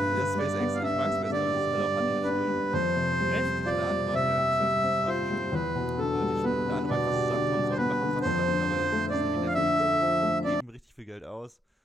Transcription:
0.00 2.68 G2 medium
0.00 0.39 B4 medium
0.12 1.29 D3 soft
0.34 1.04 G3 soft
0.34 0.78 D5 medium
0.59 1.98 B3 soft
0.75 0.83 F5 medium
0.83 2.23 D4 soft
0.83 1.22 E5 medium
1.05 1.76 G3 soft
1.23 1.30 E5 medium
1.30 2.68 D3 medium
1.30 2.29 D5 medium
1.54 2.69 G4 soft
1.77 2.46 G3 soft
2.00 2.70 B3 soft
2.24 2.71 D4 soft
2.24 2.73 B4 medium
2.48 2.71 G3 soft
2.73 5.48 F2 medium
2.73 3.70 C5 medium
2.96 4.11 C3 soft
3.20 3.89 G3 soft
3.43 4.82 C4 soft
3.66 5.06 F4 medium
3.66 4.14 D5 medium
3.90 4.59 G3 soft
4.13 5.48 C3 medium
4.13 5.10 E5 loud
4.36 5.49 G4 soft
4.60 5.29 G3 medium
4.83 5.50 C4 soft
5.08 5.52 F4 medium
5.08 5.54 C5 medium
5.30 5.52 G3 soft
5.52 8.18 E2 medium
5.52 6.00 B4 medium
5.75 6.89 B2 soft
5.98 6.66 D3 soft
5.98 6.45 A4 medium
6.21 7.55 G3 soft
6.44 7.77 B3 soft
6.44 6.90 B4 medium
6.68 7.33 D3 soft
6.90 8.19 B2 medium
6.90 7.74 D5 medium
7.13 8.19 G4 soft
7.34 8.01 D3 medium
7.56 8.20 G3 soft
7.71 7.78 C5 medium
7.78 8.21 B3 medium
7.78 8.19 B4 medium
8.02 8.23 D3 medium
8.22 10.61 F2 medium
8.22 9.06 C5 medium
8.48 9.56 D3 soft
8.71 9.34 F3 soft
8.92 10.21 A3 medium
9.10 10.43 D4 medium
9.10 9.48 D5 medium
9.36 10.00 F3 soft
9.47 9.54 F5 medium
9.55 10.61 D3 medium
9.55 10.38 E5 loud
9.80 10.61 A4 soft
10.02 10.61 F3 medium
10.23 10.61 A3 soft
10.44 10.61 D4 medium
10.44 10.61 D5 medium

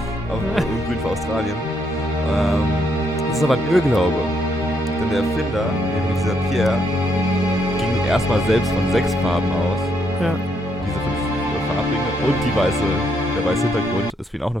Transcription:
0.00 0.26 A#1 medium
0.00 0.27 A#1 soft
0.00 0.26 A#2 soft
0.00 0.34 A#2 soft
0.00 2.57 A#3 soft
0.00 0.27 C#4 soft
0.00 0.27 F4 soft
0.00 0.26 G#4 soft
0.31 5.54 D#2 soft
0.31 5.55 D#2 soft
0.31 5.59 D#2 medium
0.31 0.63 D#3 medium
0.31 5.54 A#3 soft
0.31 5.54 D#4 soft
0.31 5.55 G4 soft
0.31 5.22 D#6 soft
0.65 1.62 D#3 soft
0.97 1.29 D#4 soft
0.97 5.22 E6 soft
1.31 3.60 D#4 soft
1.63 1.95 D#3 medium
1.97 2.29 D#3 soft
2.30 2.62 D#3 soft
2.63 2.94 D#3 soft
2.95 3.28 D#3 medium
3.30 4.26 D#3 soft
3.62 3.94 D#4 soft
3.95 5.62 D#4 soft
4.27 4.59 D#3 medium
4.61 4.93 D#3 soft
5.26 5.61 D#3 soft
5.58 10.86 F#1 medium
5.58 10.82 F#1 medium
5.58 10.82 F#2 medium
5.58 5.91 F#2 medium
5.58 10.82 A3 medium
5.58 10.82 C#4 soft
5.58 10.86 G#4 medium
5.58 10.49 C#5 soft
5.58 9.83 D7 soft
5.92 6.90 F#2 soft
6.24 6.56 F#3 soft
6.57 8.87 F#3 soft
6.91 7.22 F#2 medium
7.23 7.55 F#2 soft
7.56 7.88 F#2 soft
7.89 8.20 F#2 soft
8.21 8.53 F#2 medium
8.55 9.52 F#2 soft
8.89 9.19 F#3 soft
9.21 10.88 F#3 soft
9.53 9.86 F#2 medium
9.87 10.19 F#2 soft
10.20 10.52 F#2 soft
10.54 10.89 F#2 soft
10.86 13.49 D2 medium
10.86 13.46 D2 soft
10.86 13.46 D3 soft
10.86 11.18 D3 medium
10.86 13.46 C4 soft
10.86 14.10 F4 soft
10.86 13.45 A4 soft
10.86 14.10 D6 soft
10.86 14.10 G#6 soft
11.20 12.17 D3 soft
11.52 11.84 D4 soft
11.85 14.10 D4 soft
12.18 12.49 D3 soft
12.50 12.83 D3 soft
12.84 13.16 D3 soft
13.17 13.52 D3 soft
13.49 14.10 A#1 medium
13.49 14.10 A#1 soft
13.49 14.10 A#2 soft
13.49 13.81 A#2 soft
13.49 14.10 D4 soft
13.49 14.10 G#4 soft
13.83 14.10 A#2 soft

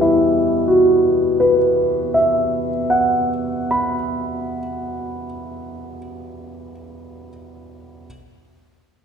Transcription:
0.00 1.58 E2 soft
0.00 2.13 B2 soft
0.00 2.69 E3 soft
0.00 3.30 G3 soft
0.00 3.94 B3 soft
0.00 4.59 E4 soft
0.00 1.56 E5 soft
0.68 5.25 F#4 soft
1.40 5.98 B4 soft
2.14 6.72 E5 soft
2.90 7.28 F#5 soft
3.71 7.28 B5 soft

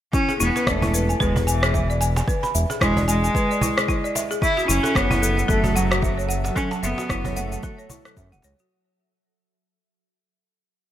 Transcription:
0.13 0.38 C#4 loud
0.13 0.28 E4 medium
0.13 kick loud
0.13 shaker soft
0.29 0.39 G#4 medium
0.29 cajon slap medium
0.29 shaker soft
0.40 0.51 E1 loud
0.40 0.69 B3 medium
0.40 0.55 E4 medium
0.40 shaker medium
0.56 0.67 B4 medium
0.56 cajon slap medium
0.56 shaker soft
0.67 1.15 E1 medium
0.67 1.20 A3 loud
0.67 0.82 D5 medium
0.67 kick loud
0.67 cross-stick medium
0.67 shaker soft
0.82 0.93 E4 medium
0.82 cajon bass medium
0.82 shaker soft
0.94 1.08 B4 medium
0.94 shaker medium
1.09 1.19 G#5 medium
1.09 shaker soft
1.20 2.22 E1 medium
1.20 1.33 G#3 medium
1.20 1.35 B4 medium
1.20 kick loud
1.20 shaker soft
1.36 1.46 G#4 medium
1.36 cajon bass medium
1.36 shaker soft
1.47 1.97 E3 medium
1.47 1.61 G#5 medium
1.47 shaker medium
1.63 1.73 G#4 medium
1.63 cross-stick medium
1.63 shaker soft
1.74 1.83 E5 medium
1.74 kick loud
1.74 shaker soft
1.90 1.96 D5 medium
1.90 shaker soft
2.01 2.16 G#5 medium
2.01 shaker medium
2.16 2.27 G#5 medium
2.16 cajon slap medium
2.16 shaker soft
2.28 2.42 B4 medium
2.28 kick loud
2.28 shaker soft
2.43 2.50 B5 medium
2.43 cajon slap medium
2.43 shaker soft
2.55 2.65 E1 loud
2.55 2.69 E5 medium
2.55 shaker medium
2.70 2.80 G#4 medium
2.70 cajon slap medium
2.70 shaker soft
2.81 3.29 E1 medium
2.81 3.06 G#3 loud
2.81 2.95 E4 medium
2.81 kick loud
2.81 cross-stick medium
2.81 shaker soft
2.97 3.03 D5 medium
2.97 cajon bass medium
2.97 shaker soft
3.08 4.11 G#3 loud
3.08 3.23 G#5 medium
3.08 shaker medium
3.24 3.34 G#5 medium
3.24 shaker soft
3.35 3.50 B4 medium
3.35 kick loud
3.35 shaker soft
3.51 3.61 D5 medium
3.51 shaker soft
3.61 3.71 E4 medium
3.61 cajon bass medium
3.61 shaker medium
3.77 3.87 G#4 medium
3.77 cross-stick medium
3.77 shaker soft
3.88 4.02 E4 medium
3.88 kick loud
3.88 shaker soft
4.04 4.11 D5 medium
4.04 shaker soft
4.15 4.29 E5 medium
4.15 cajon slap medium
4.15 shaker medium
4.31 4.42 G#4 medium
4.31 shaker soft
4.42 8.70 F#3 medium
4.42 4.57 E4 medium
4.42 4.67 E4 loud
4.42 kick loud
4.42 shaker soft
4.57 4.68 F#4 medium
4.57 cajon slap medium
4.57 shaker soft
4.63 8.70 F#4 medium
4.63 8.70 A4 medium
4.63 8.70 E5 medium
4.68 4.80 F#1 loud
4.68 4.97 C#4 loud
4.68 4.83 E4 loud
4.68 shaker medium
4.83 4.95 A4 medium
4.83 cajon slap medium
4.83 shaker soft
4.95 5.44 F#1 medium
4.95 5.49 B3 loud
4.95 5.10 C#5 medium
4.95 kick loud
4.95 cross-stick medium
4.95 shaker soft
5.11 5.22 E4 loud
5.11 cajon bass medium
5.11 shaker soft
5.22 5.36 A4 medium
5.22 shaker medium
5.37 5.48 F#5 medium
5.37 shaker soft
5.48 6.51 F#1 medium
5.48 5.78 A3 loud
5.48 5.63 A4 loud
5.48 kick loud
5.48 shaker soft
5.64 5.75 F#4 medium
5.64 cajon bass medium
5.64 shaker soft
5.76 6.30 F#3 medium
5.76 5.90 F#5 medium
5.76 shaker medium
5.91 6.01 F#4 medium
5.91 cross-stick medium
5.91 shaker soft
6.02 6.11 E5 medium
6.02 kick loud
6.02 shaker soft
6.18 6.24 C#5 medium
6.18 shaker soft
6.29 6.43 F#5 medium
6.29 shaker medium
6.44 6.55 F#5 medium
6.44 cajon slap medium
6.44 shaker soft
6.56 6.68 C#4 loud
6.56 6.71 A4 medium
6.56 kick loud
6.56 shaker soft
6.71 6.78 A5 medium
6.71 cajon slap medium
6.71 shaker soft
6.83 6.94 F#1 medium
6.83 7.37 B3 loud
6.83 6.98 E5 medium
6.83 shaker medium
6.98 7.09 F#4 medium
6.98 cajon slap medium
6.98 shaker soft
7.09 7.58 F#1 medium
7.09 7.24 E4 medium
7.09 kick loud
7.09 cross-stick medium
7.09 shaker soft
7.25 7.32 C#5 medium
7.25 cajon bass medium
7.25 shaker soft
7.36 8.17 A3 medium
7.36 7.51 F#5 loud
7.36 shaker medium
7.52 7.62 F#5 medium
7.52 shaker soft
7.63 7.78 A4 medium
7.63 kick loud
7.63 shaker soft
7.79 7.90 C#5 medium
7.79 shaker soft
7.90 8.04 E4 medium
7.90 cajon bass medium
7.90 shaker medium
8.05 8.16 A4 medium
8.05 cross-stick medium
8.05 shaker soft
8.17 8.34 F#2 loud
8.17 8.32 E5 medium
8.17 kick loud
8.17 shaker soft
8.32 8.40 E1 loud
8.32 8.43 F#5 loud
8.32 shaker soft
8.42 8.55 C#2 medium
8.42 8.53 C#5 loud
8.42 cajon slap medium
8.42 shaker medium
8.59 8.70 F#4 medium
8.59 shaker soft

